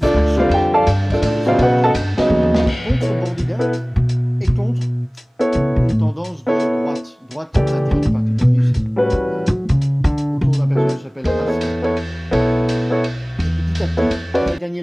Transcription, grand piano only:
0.02 0.36 D4 medium
0.02 0.36 F4 medium
0.02 0.36 A4 medium
0.02 0.36 D5 medium
0.37 0.84 D3 medium
0.37 0.84 G3 medium
0.37 0.84 C4 medium
0.37 0.84 F4 medium
0.37 0.51 C5 medium
0.37 0.51 D5 medium
0.37 0.51 F5 medium
0.54 0.76 G4 medium
0.54 0.75 G5 medium
0.74 0.86 A4 medium
0.74 0.87 D5 medium
0.74 0.86 F5 medium
0.74 0.86 A5 loud
1.12 1.45 D4 medium
1.12 1.45 F4 medium
1.12 1.45 A4 medium
1.12 1.44 D5 medium
1.45 1.92 C#3 medium
1.45 1.92 F#3 medium
1.45 1.92 B3 medium
1.45 1.93 D#4 medium
1.45 1.60 F4 medium
1.45 1.59 C5 medium
1.45 1.59 D5 medium
1.45 1.59 F5 medium
1.62 1.83 F#4 medium
1.62 1.83 B4 medium
1.62 1.83 D#5 medium
1.62 1.83 F#5 medium
1.84 1.91 A4 medium
1.84 1.91 D#5 medium
1.84 1.91 F#5 medium
1.84 1.91 A5 loud
2.17 2.63 C#3 medium
2.17 2.64 F#3 medium
2.17 2.64 B3 medium
2.17 2.64 D#4 medium
3.01 3.22 B3 soft
3.01 3.23 E4 soft
3.01 3.23 A4 soft
3.01 3.23 C#5 soft
3.59 3.71 B3 medium
3.59 3.72 E4 medium
3.59 3.72 A4 medium
3.59 3.72 B4 medium
5.39 5.86 B3 medium
5.39 5.86 E4 medium
5.39 5.86 A4 medium
5.39 5.86 C#5 medium
6.46 6.93 B3 medium
6.46 6.93 E4 medium
6.46 6.94 A4 medium
6.46 6.94 C#5 medium
7.54 8.00 E3 medium
7.54 8.01 A3 medium
7.54 8.01 G4 medium
7.54 8.01 D5 medium
8.96 9.43 G3 medium
8.96 9.43 C#4 medium
8.96 9.44 F#4 medium
8.96 9.44 B4 medium
10.75 10.87 F#3 medium
10.75 10.87 B3 medium
10.75 10.87 E4 medium
10.75 10.88 A4 medium
11.25 11.46 A#3 medium
11.25 11.46 D#4 soft
11.25 11.46 G#4 soft
11.25 11.47 C5 medium
11.47 11.79 B3 medium
11.47 11.79 E4 soft
11.47 11.79 A4 medium
11.47 11.80 C#5 medium
11.82 11.94 B3 medium
11.82 11.95 E4 medium
11.82 11.95 A4 medium
11.82 11.96 C#5 medium
12.31 12.86 B3 medium
12.31 12.87 E4 medium
12.31 12.87 A4 medium
12.31 12.87 C#5 medium
12.90 13.02 B3 medium
12.90 13.03 E4 medium
12.90 13.03 A4 medium
12.90 13.03 C#5 medium
13.97 14.10 B3 medium
13.97 14.10 E4 medium
13.97 14.10 A4 medium
13.97 14.10 C#5 medium
14.34 14.46 C#4 medium
14.34 14.46 F#4 medium
14.34 14.46 B4 medium
14.34 14.47 D5 medium

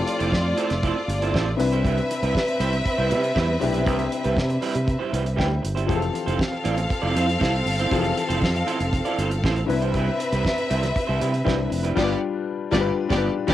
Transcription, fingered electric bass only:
0.21 0.30 F1 medium
0.33 0.52 F2 loud
0.71 0.90 F1 medium
1.08 1.35 G1 loud
1.35 1.54 A1 medium
1.59 1.99 C2 medium
2.23 2.32 C2 loud
2.60 2.80 C2 loud
2.98 3.13 C2 medium
3.11 3.31 C3 loud
3.36 3.56 E2 loud
3.62 3.87 B1 medium
3.87 4.07 C2 loud
4.25 4.35 C2 loud
4.37 4.57 C3 loud
4.75 4.95 C3 medium
5.13 5.39 C2 loud
5.39 5.59 D2 loud
5.64 5.89 G1 medium
5.89 6.09 F1 loud
6.27 6.37 F1 loud
6.65 6.85 A1 loud
7.03 7.13 F1 medium
7.16 7.36 F2 loud
7.41 7.61 C2 loud
7.66 7.86 G1 medium
7.92 8.11 F1 loud
8.30 8.40 F1 loud
8.42 8.62 F2 loud
8.80 9.00 F1 medium
9.18 9.44 G1 loud
9.44 9.64 A1 loud
9.68 10.08 C2 medium
10.32 10.42 C2 medium
10.71 10.90 C2 loud
11.09 11.19 C2 loud
11.22 11.41 C3 loud
11.47 11.66 C2 loud
11.71 11.91 F1 medium
11.97 12.14 G1 loud
12.73 12.90 G1 loud
13.10 13.28 G1 loud
13.48 13.54 G1 loud

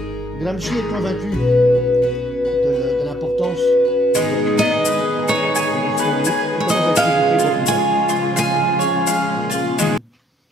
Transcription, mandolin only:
4.15 6.96 G#3 medium
4.57 5.27 D#4 medium
4.85 5.98 B4 medium
5.28 6.69 D#4 medium
5.56 6.26 G#5 medium
5.99 7.05 B4 medium
6.27 8.36 G#5 medium
6.70 7.06 D#4 medium
6.97 9.78 G#3 medium
7.38 8.08 F4 medium
7.67 8.78 C#5 medium
8.09 9.48 F4 medium
8.36 9.06 F5 medium
8.79 9.87 C#5 medium
9.07 9.87 F5 medium
9.50 9.87 F4 medium
9.79 9.98 G#3 medium

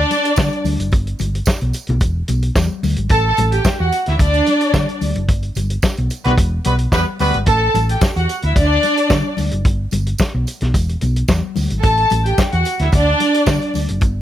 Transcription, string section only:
0.00 0.61 D4 loud
0.00 0.61 D5 loud
3.10 3.32 A4 loud
3.10 3.32 A5 loud
3.52 3.62 G4 medium
3.52 3.62 G5 medium
3.80 3.90 F#4 medium
3.80 3.90 F#5 medium
4.07 4.17 E4 medium
4.07 4.18 E5 medium
4.20 4.98 D4 loud
4.20 4.98 D5 loud
7.48 7.69 A4 loud
7.48 7.70 A5 loud
7.89 8.00 G4 medium
7.89 8.00 G5 medium
8.15 8.26 F#4 medium
8.15 8.26 F#5 medium
8.44 8.54 E4 medium
8.44 8.54 E5 medium
8.57 9.34 D4 loud
8.57 9.35 D5 loud
11.83 12.05 A4 loud
11.83 12.05 A5 loud
12.25 12.35 G4 medium
12.25 12.36 G5 medium
12.52 12.62 F#4 medium
12.52 12.63 F#5 loud
12.80 12.90 E4 medium
12.80 12.90 E5 medium
12.92 13.70 D4 loud
12.92 13.71 D5 loud

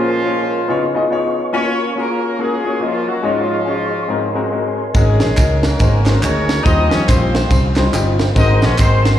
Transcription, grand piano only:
0.00 0.48 A#2 medium
0.00 0.12 A#3 loud
0.00 0.12 C#4 medium
0.00 0.12 F4 medium
0.00 0.12 G#4 medium
0.00 0.13 C5 loud
0.24 0.54 A#3 medium
0.24 0.54 C#4 medium
0.24 0.54 F4 medium
0.24 0.54 G#4 medium
0.24 0.55 C#5 medium
0.68 1.33 C#3 medium
0.68 0.83 B3 medium
0.68 0.84 D#4 medium
0.68 0.84 F4 medium
0.68 0.84 G#4 medium
0.68 0.85 C#5 loud
0.94 1.04 B3 medium
0.94 1.04 D#4 medium
0.94 1.04 F4 medium
0.94 1.05 G#4 medium
0.94 1.05 D#5 loud
1.10 1.40 B3 medium
1.10 1.40 D#4 medium
1.10 1.40 F4 medium
1.10 1.41 G#4 medium
1.10 1.41 C#5 loud
1.53 1.82 A#3 loud
1.53 1.82 C#4 loud
1.53 1.83 F4 loud
1.53 1.83 F#4 medium
1.53 1.83 C#5 loud
1.95 2.25 A#3 medium
1.95 2.25 C#4 medium
1.95 2.26 F4 medium
1.95 2.26 F#4 medium
1.95 2.26 G#4 medium
2.38 2.54 A#3 medium
2.38 2.54 C#4 medium
2.38 2.54 F4 medium
2.38 2.55 F#4 medium
2.38 2.55 A#4 medium
2.64 2.75 A#3 medium
2.64 2.75 C#4 medium
2.64 2.75 F4 medium
2.64 2.75 F#4 medium
2.64 2.76 C#5 medium
2.80 3.10 A#3 medium
2.80 3.10 C#4 medium
2.80 3.10 F4 medium
2.80 3.10 F#4 medium
2.80 3.11 D#5 medium
3.22 3.89 G#2 medium
3.22 3.52 G#3 loud
3.22 3.53 C#4 medium
3.22 3.53 D#4 loud
3.22 3.53 F#4 medium
3.22 3.53 C#5 loud
3.65 3.95 G#3 medium
3.65 3.95 C#4 medium
3.65 3.96 D#4 medium
3.65 3.96 F#4 medium
3.65 3.96 C#5 medium
4.08 4.74 G#2 medium
4.08 4.24 G#3 medium
4.08 4.24 C4 medium
4.08 4.25 D#4 medium
4.08 4.25 F#4 medium
4.08 4.25 A#4 medium
4.34 4.45 G#3 medium
4.34 4.45 C4 medium
4.34 4.45 D#4 medium
4.34 4.46 F#4 medium
4.34 4.46 A#4 loud
4.50 4.80 G#3 medium
4.50 4.81 C4 medium
4.50 4.81 D#4 medium
4.50 4.81 F#4 medium
4.50 4.82 A#4 medium
4.94 5.60 G#2 medium
4.94 5.24 G#3 loud
4.94 5.24 C#4 medium
4.94 5.24 D#4 medium
4.94 5.24 F#4 medium
4.94 5.24 A#4 loud
5.36 5.66 G#3 medium
5.36 5.66 C#4 medium
5.36 5.67 D#4 medium
5.36 5.67 F#4 medium
5.36 5.67 A#4 medium
5.80 5.96 G#3 medium
5.80 5.96 C#4 medium
5.80 5.96 D#4 medium
5.80 5.96 F#4 medium
5.80 5.96 C5 medium
6.06 6.16 G#3 medium
6.06 6.16 C#4 medium
6.06 6.16 D#4 medium
6.06 6.17 F#4 medium
6.06 6.17 C5 medium
6.22 6.51 G#3 medium
6.22 6.52 C#4 medium
6.22 6.52 D#4 medium
6.22 6.52 F#4 medium
6.22 6.52 G#4 medium
6.64 7.31 D#3 medium
6.64 6.94 G3 loud
6.64 6.94 C#4 medium
6.64 6.95 D#4 loud
6.64 6.95 F4 medium
6.64 6.95 C5 loud
7.06 7.36 G3 medium
7.06 7.37 C#4 medium
7.06 7.37 D#4 medium
7.06 7.37 F4 medium
7.06 7.38 C5 medium
7.49 7.66 G3 medium
7.49 7.66 C#4 medium
7.49 7.66 D#4 medium
7.49 7.66 F4 medium
7.49 7.67 C5 medium
7.76 7.87 G3 medium
7.76 7.87 C#4 medium
7.76 7.87 D#4 medium
7.76 7.87 F4 medium
7.76 7.87 C5 loud
7.92 8.22 G3 medium
7.92 8.22 C#4 medium
7.92 8.22 D#4 medium
7.92 8.23 F4 medium
7.92 8.23 G4 loud
8.35 9.01 G#2 medium
8.35 8.64 G#3 loud
8.35 8.65 C4 medium
8.35 8.65 D#4 loud
8.35 8.65 F#4 medium
8.35 8.65 A#4 loud
8.78 9.07 G#3 medium
8.78 9.08 C4 medium
8.78 9.08 D#4 medium
8.78 9.08 F#4 medium
8.78 9.09 A#4 medium

